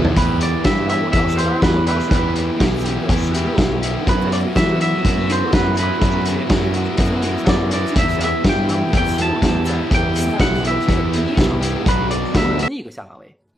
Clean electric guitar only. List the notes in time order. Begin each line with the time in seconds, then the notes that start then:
0.18 B4
0.43 D5
0.65 E5
0.90 E5
1.12 E5
1.38 C5
1.63 B4
1.88 B4
4.09 B4
4.33 D5
4.57 E5
4.82 E5
5.32 C5
5.54 B4
5.79 B4
7.50 D5
7.74 D5
7.99 E5
8.24 E5
8.49 G5
8.97 G5
9.22 A5
9.94 G5
10.41 F#5
10.67 E5
11.89 B4
12.11 D5
12.37 E5
12.63 E5